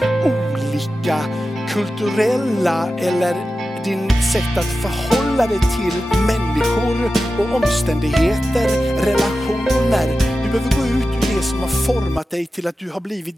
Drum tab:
CC |----------------|x---------------|----------------|
HH |----------------|--x-x-x-x-x-x-x-|xxx-x-x-x-x-x-x-|
SD |----------------|----o--o----o---|----o-------o---|
BD |----------------|o-----o-o-------|o-------o-o-----|